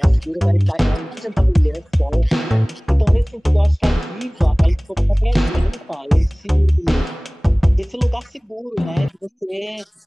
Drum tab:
HH |xxxxxxxxxxxxxxxx|xxxxxxxxxxxxxxxx|xxxxxxxxxxxx----|
SD |----o-------o---|----o-------o---|----o-----------|
T1 |----------------|----------------|--------------o-|
T2 |----------------|----------------|---------------o|
BD |o------oo-o-----|o------oo-------|o------oo-o-----|